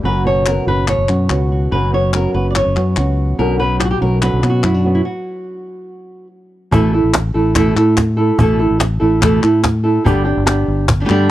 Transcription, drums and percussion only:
0.46 clap medium
0.88 clap medium
1.09 clap medium
1.30 clap medium
2.13 clap medium
2.55 clap medium
2.76 clap medium
2.96 clap medium
3.81 clap medium
4.22 clap medium
4.43 clap medium
4.63 clap medium
6.72 cajon bass medium
7.14 cajon slap loud
7.14 clap medium
7.56 cajon bass medium
7.56 cajon slap soft
7.56 clap medium
7.77 clap medium
7.97 cajon bass medium
7.97 cajon slap medium
7.97 clap medium
8.39 cajon bass medium
8.60 cajon slap soft
8.80 cajon slap medium
8.80 clap medium
9.22 cajon bass medium
9.22 cajon slap soft
9.22 clap loud
9.43 clap medium
9.64 cajon bass medium
9.64 cajon slap loud
9.64 clap medium
10.06 cajon bass medium
10.47 cajon slap loud
10.47 clap medium
10.88 cajon bass medium
10.88 clap medium
11.09 cajon slap soft
11.09 clap medium

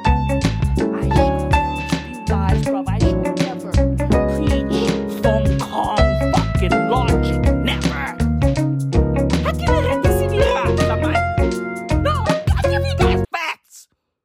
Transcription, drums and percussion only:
0.04 kick medium
0.04 closed hi-hat medium
0.29 shaker soft
0.41 finger snap medium
0.41 snare loud
0.41 closed hi-hat medium
0.41 shaker medium
0.62 kick loud
0.62 shaker soft
0.76 closed hi-hat medium
0.76 shaker soft
1.02 shaker soft
1.16 kick loud
1.16 closed hi-hat medium
1.16 shaker medium
1.39 shaker soft
1.51 kick medium
1.51 closed hi-hat soft
1.51 shaker soft
1.76 snare soft
1.76 shaker soft
1.89 finger snap medium
1.89 snare loud
1.89 closed hi-hat medium
1.89 shaker medium
2.14 shaker soft
2.27 closed hi-hat medium
2.27 shaker soft
2.49 kick medium
2.49 shaker soft
2.53 snare soft
2.63 closed hi-hat medium
2.63 shaker medium
2.86 shaker medium
3.00 kick medium
3.00 closed hi-hat medium
3.25 shaker soft
3.37 finger snap medium
3.37 snare loud
3.37 closed hi-hat medium
3.37 shaker soft
3.60 shaker soft
3.72 kick medium
3.72 closed hi-hat medium
3.72 shaker soft
3.98 shaker soft
4.12 kick loud
4.12 closed hi-hat medium
4.12 shaker medium
4.35 shaker soft
4.47 kick medium
4.47 closed hi-hat soft
4.47 shaker medium
4.73 snare soft
4.73 shaker soft
4.85 finger snap medium
4.85 snare medium
4.85 closed hi-hat medium
4.85 shaker medium
5.11 shaker soft
5.23 closed hi-hat medium
5.23 shaker soft
5.45 kick medium
5.45 shaker soft
5.50 snare soft
5.59 closed hi-hat medium
5.59 shaker medium
5.84 shaker soft
5.97 kick medium
5.97 closed hi-hat medium
6.22 shaker soft
6.34 finger snap medium
6.34 snare loud
6.34 closed hi-hat medium
6.34 shaker medium
6.55 kick medium
6.55 shaker soft
6.69 closed hi-hat medium
6.69 shaker soft
6.96 shaker soft
7.08 kick loud
7.08 closed hi-hat medium
7.08 shaker medium
7.32 shaker soft
7.44 kick medium
7.44 closed hi-hat soft
7.44 shaker soft
7.69 snare soft
7.69 shaker soft
7.81 finger snap medium
7.81 snare loud
7.81 closed hi-hat medium
7.81 shaker medium
8.07 shaker soft
8.20 closed hi-hat medium
8.20 shaker soft
8.42 kick medium
8.42 snare soft
8.42 shaker soft
8.56 closed hi-hat medium
8.56 shaker medium
8.80 shaker soft
8.93 kick medium
8.93 closed hi-hat medium
9.18 shaker soft
9.30 finger snap medium
9.30 snare loud
9.30 closed hi-hat medium
9.30 shaker medium
9.54 shaker soft
9.66 kick medium
9.66 closed hi-hat medium
9.66 shaker soft
9.92 shaker soft
10.04 kick loud
10.04 closed hi-hat medium
10.04 shaker medium
10.29 shaker soft
10.40 kick medium
10.40 closed hi-hat soft
10.40 shaker soft
10.66 snare soft
10.66 shaker soft
10.77 finger snap medium
10.77 snare medium
10.77 closed hi-hat medium
10.77 shaker medium
11.03 shaker soft
11.16 closed hi-hat medium
11.16 shaker soft
11.38 kick medium
11.38 snare soft
11.38 shaker soft
11.51 closed hi-hat medium
11.51 shaker medium
11.76 shaker soft
11.89 kick medium
11.89 closed hi-hat medium
11.89 shaker soft
12.15 shaker soft
12.26 finger snap medium
12.26 snare loud
12.26 closed hi-hat medium
12.26 shaker medium
12.47 kick loud
12.47 shaker soft
12.62 closed hi-hat medium
12.62 shaker soft
12.89 shaker soft
13.01 kick loud
13.01 closed hi-hat medium
13.01 shaker medium

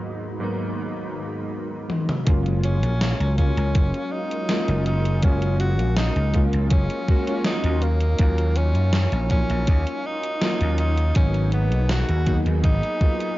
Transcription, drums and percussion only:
1.90 high tom medium
2.09 mid tom medium
2.27 kick loud
2.27 closed hi-hat loud
2.46 closed hi-hat soft
2.63 closed hi-hat medium
2.83 closed hi-hat soft
3.01 snare loud
3.01 closed hi-hat loud
3.20 closed hi-hat soft
3.38 kick medium
3.38 closed hi-hat medium
3.57 closed hi-hat soft
3.75 kick loud
3.75 closed hi-hat loud
3.94 closed hi-hat soft
4.31 closed hi-hat soft
4.49 snare loud
4.49 closed hi-hat medium
4.68 closed hi-hat soft
4.86 closed hi-hat medium
5.05 closed hi-hat soft
5.23 kick loud
5.23 closed hi-hat loud
5.42 closed hi-hat soft
5.60 closed hi-hat medium
5.79 closed hi-hat soft
5.97 snare loud
5.97 closed hi-hat loud
6.16 closed hi-hat soft
6.34 kick medium
6.34 closed hi-hat medium
6.53 closed hi-hat soft
6.71 kick loud
6.71 closed hi-hat loud
6.90 closed hi-hat soft
7.08 kick loud
7.27 closed hi-hat soft
7.44 snare loud
7.44 closed hi-hat medium
7.64 closed hi-hat soft
7.82 closed hi-hat medium
8.01 closed hi-hat soft
8.19 kick loud
8.19 closed hi-hat loud
8.38 closed hi-hat soft
8.56 closed hi-hat medium
8.75 closed hi-hat soft
8.93 snare loud
8.93 closed hi-hat loud
9.12 closed hi-hat soft
9.30 kick medium
9.30 closed hi-hat medium
9.50 closed hi-hat soft
9.67 kick loud
9.67 closed hi-hat loud
9.87 closed hi-hat soft
10.23 closed hi-hat soft
10.42 snare loud
10.42 closed hi-hat medium
10.61 closed hi-hat soft
10.78 closed hi-hat medium
10.97 closed hi-hat soft
11.15 kick loud
11.15 closed hi-hat loud
11.34 closed hi-hat soft
11.52 closed hi-hat medium
11.72 closed hi-hat soft
11.89 snare loud
11.89 closed hi-hat medium
12.09 closed hi-hat soft
12.26 kick medium
12.26 closed hi-hat medium
12.46 closed hi-hat soft
12.64 kick loud
12.64 closed hi-hat medium
12.83 closed hi-hat soft
13.01 kick loud
13.20 closed hi-hat soft

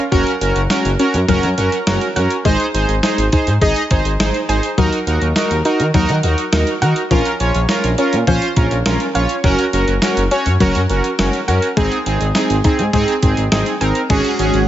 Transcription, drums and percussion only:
0.12 kick loud
0.12 closed hi-hat medium
0.27 closed hi-hat soft
0.41 closed hi-hat medium
0.56 closed hi-hat soft
0.70 snare loud
0.70 closed hi-hat medium
0.85 closed hi-hat medium
0.99 closed hi-hat medium
1.14 closed hi-hat medium
1.28 kick medium
1.28 closed hi-hat medium
1.43 closed hi-hat medium
1.58 closed hi-hat medium
1.72 closed hi-hat soft
1.87 snare loud
1.87 closed hi-hat medium
2.01 closed hi-hat soft
2.16 closed hi-hat medium
2.30 closed hi-hat medium
2.45 kick loud
2.45 closed hi-hat medium
2.60 closed hi-hat soft
2.75 closed hi-hat medium
2.89 closed hi-hat soft
3.03 snare loud
3.03 closed hi-hat medium
3.18 closed hi-hat medium
3.32 kick medium
3.32 closed hi-hat medium
3.47 closed hi-hat medium
3.61 kick medium
3.61 closed hi-hat medium
3.76 closed hi-hat medium
3.91 kick medium
3.91 closed hi-hat medium
4.05 closed hi-hat soft
4.20 snare loud
4.20 closed hi-hat medium
4.34 closed hi-hat soft
4.49 closed hi-hat medium
4.63 closed hi-hat medium
4.78 kick loud
4.78 closed hi-hat medium
4.93 closed hi-hat soft
5.07 closed hi-hat medium
5.22 closed hi-hat soft
5.36 snare loud
5.36 closed hi-hat medium
5.51 closed hi-hat medium
5.65 closed hi-hat medium
5.80 closed hi-hat medium
5.94 kick medium
5.94 closed hi-hat medium
6.09 closed hi-hat medium
6.23 closed hi-hat medium
6.38 closed hi-hat soft
6.53 snare loud
6.53 closed hi-hat medium
6.67 closed hi-hat soft
6.82 closed hi-hat medium
6.96 closed hi-hat medium
7.11 kick loud
7.11 closed hi-hat medium
7.25 closed hi-hat soft
7.40 closed hi-hat medium
7.55 closed hi-hat soft
7.69 snare loud
7.69 closed hi-hat medium
7.84 closed hi-hat medium
7.98 closed hi-hat medium
8.13 closed hi-hat medium
8.27 kick medium
8.27 closed hi-hat medium
8.42 closed hi-hat medium
8.56 kick loud
8.56 closed hi-hat medium
8.71 closed hi-hat soft
8.86 snare loud
8.86 closed hi-hat medium
9.00 closed hi-hat soft
9.15 closed hi-hat medium
9.29 closed hi-hat medium
9.44 kick loud
9.44 closed hi-hat medium
9.59 closed hi-hat soft
9.73 closed hi-hat medium
9.88 closed hi-hat soft
10.02 snare loud
10.02 closed hi-hat medium
10.17 closed hi-hat medium
10.31 closed hi-hat medium
10.46 closed hi-hat medium
10.60 kick medium
10.60 closed hi-hat medium
10.75 closed hi-hat medium
10.90 closed hi-hat medium
11.04 closed hi-hat soft
11.19 snare loud
11.19 closed hi-hat medium
11.33 closed hi-hat soft
11.48 closed hi-hat medium
11.62 closed hi-hat medium
11.77 kick loud
11.77 closed hi-hat medium
11.92 closed hi-hat soft
12.06 closed hi-hat medium
12.21 closed hi-hat soft
12.35 snare loud
12.35 closed hi-hat medium
12.50 closed hi-hat medium
12.64 kick medium
12.64 closed hi-hat medium
12.79 closed hi-hat medium
12.93 kick medium
12.93 closed hi-hat medium
13.08 closed hi-hat medium
13.23 kick loud
13.23 closed hi-hat medium
13.37 closed hi-hat soft
13.52 snare loud
13.52 closed hi-hat medium
13.66 closed hi-hat soft
13.81 closed hi-hat medium
13.95 closed hi-hat medium
14.10 kick loud
14.10 closed hi-hat medium
14.10 crash medium
14.25 closed hi-hat soft
14.39 closed hi-hat medium
14.54 closed hi-hat soft

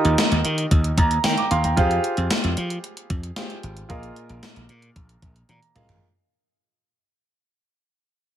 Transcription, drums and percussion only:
0.05 closed hi-hat soft
0.18 snare loud
0.18 closed hi-hat loud
0.18 tambourine medium
0.32 closed hi-hat medium
0.45 closed hi-hat medium
0.58 closed hi-hat medium
0.71 kick medium
0.71 closed hi-hat medium
0.84 closed hi-hat medium
0.98 kick medium
0.98 closed hi-hat medium
1.11 closed hi-hat medium
1.24 snare loud
1.24 closed hi-hat medium
1.24 tambourine medium
1.38 closed hi-hat medium
1.51 closed hi-hat medium
1.64 closed hi-hat medium
1.77 kick loud
1.77 closed hi-hat medium
1.91 closed hi-hat medium
2.04 closed hi-hat medium
2.17 closed hi-hat soft
2.30 snare loud
2.30 closed hi-hat loud
2.30 tambourine medium
2.44 closed hi-hat medium
2.57 closed hi-hat medium
2.70 closed hi-hat medium
2.84 closed hi-hat medium
2.97 closed hi-hat medium
3.10 kick medium
3.10 closed hi-hat medium
3.23 closed hi-hat medium
3.36 snare loud
3.36 closed hi-hat medium
3.36 tambourine medium
3.50 closed hi-hat medium
3.63 closed hi-hat medium
3.77 closed hi-hat medium
3.90 kick loud
3.90 closed hi-hat medium
4.03 closed hi-hat medium
4.16 closed hi-hat medium
4.29 closed hi-hat soft
4.43 snare loud
4.43 closed hi-hat loud
4.43 tambourine medium
4.56 closed hi-hat medium
4.69 closed hi-hat medium
4.82 closed hi-hat medium
4.96 kick loud
4.96 closed hi-hat medium
5.09 closed hi-hat medium
5.22 kick medium
5.22 closed hi-hat medium
5.36 closed hi-hat medium
5.49 closed hi-hat medium
5.49 high tom medium
5.63 closed hi-hat medium
5.76 closed hi-hat medium
5.76 mid tom medium
5.89 closed hi-hat medium
5.89 floor tom loud

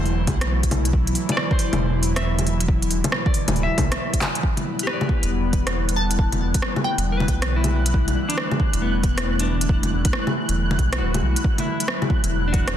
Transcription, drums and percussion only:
0.06 open hi-hat soft
0.27 kick loud
0.27 open hi-hat medium
0.27 low bongo medium
0.41 cross-stick loud
0.41 closed hi-hat medium
0.63 kick medium
0.63 closed hi-hat soft
0.71 open hi-hat medium
0.71 low bongo medium
0.85 closed hi-hat medium
0.93 kick loud
1.07 closed hi-hat soft
1.15 open hi-hat medium
1.29 closed hi-hat medium
1.29 low bongo medium
1.37 cross-stick loud
1.51 kick loud
1.59 open hi-hat medium
1.73 open hi-hat soft
1.73 low bongo medium
2.03 open hi-hat medium
2.16 cross-stick loud
2.16 closed hi-hat medium
2.39 closed hi-hat soft
2.39 low bongo soft
2.47 open hi-hat medium
2.60 closed hi-hat medium
2.68 kick loud
2.82 closed hi-hat soft
2.91 open hi-hat medium
3.04 closed hi-hat medium
3.04 low bongo medium
3.12 cross-stick loud
3.26 kick loud
3.34 open hi-hat medium
3.48 closed hi-hat medium
3.48 low bongo medium
3.56 open hi-hat soft
3.78 kick loud
3.78 open hi-hat medium
3.78 low bongo medium
3.92 cross-stick loud
3.92 closed hi-hat medium
4.14 kick medium
4.14 closed hi-hat soft
4.21 clap medium
4.21 open hi-hat medium
4.21 low bongo medium
4.35 closed hi-hat medium
4.43 kick loud
4.57 closed hi-hat soft
4.57 low bongo soft
4.79 closed hi-hat medium
4.87 cross-stick loud
5.01 low bongo medium
5.09 kick loud
5.23 closed hi-hat medium
5.53 kick loud
5.53 closed hi-hat soft
5.67 cross-stick loud
5.67 closed hi-hat medium
5.89 closed hi-hat soft
6.11 closed hi-hat medium
6.19 kick loud
6.32 closed hi-hat soft
6.32 low bongo soft
6.54 kick loud
6.54 closed hi-hat medium
6.62 cross-stick loud
6.76 low bongo medium
6.98 closed hi-hat medium
7.20 low bongo medium
7.28 kick medium
7.28 closed hi-hat soft
7.42 cross-stick loud
7.42 closed hi-hat medium
7.64 closed hi-hat soft
7.64 low bongo soft
7.86 closed hi-hat medium
7.94 kick loud
8.08 closed hi-hat soft
8.08 low bongo soft
8.30 closed hi-hat medium
8.38 cross-stick loud
8.51 low bongo medium
8.60 kick loud
8.73 closed hi-hat medium
9.03 kick loud
9.03 closed hi-hat soft
9.18 cross-stick loud
9.18 closed hi-hat medium
9.39 closed hi-hat soft
9.61 closed hi-hat medium
9.69 kick loud
9.83 closed hi-hat soft
9.83 low bongo soft
10.05 kick loud
10.05 closed hi-hat medium
10.13 cross-stick loud
10.27 low bongo medium
10.49 closed hi-hat medium
10.71 low bongo medium
10.79 kick medium
10.79 closed hi-hat soft
10.93 cross-stick loud
10.93 closed hi-hat medium
11.14 closed hi-hat soft
11.14 low bongo soft
11.36 closed hi-hat medium
11.44 kick loud
11.58 closed hi-hat soft
11.58 low bongo soft
11.80 closed hi-hat soft
11.88 cross-stick loud
12.02 low bongo medium
12.10 kick loud
12.24 closed hi-hat medium
12.54 kick loud
12.54 closed hi-hat soft
12.68 cross-stick loud
12.68 closed hi-hat medium

